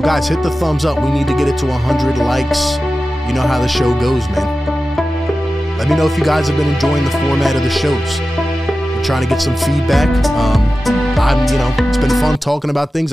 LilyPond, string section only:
\new Staff \with { instrumentName = "String section" } { \time 4/4 \key g \major \tempo 4 = 97 <d d' fis' a'>1~ | <d d' fis' a'>1 | <e e' g' b'>1~ | <e e' g' b'>1 |
<b d' g'>1 | }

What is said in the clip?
Guys, hit the thumbs up. We need to get it to 100 likes. You know how the show goes, man. Let me know if you guys have been enjoying the format of the shows. Been trying to get some feedback. Um, I'm, you know, it's been fun talking about things.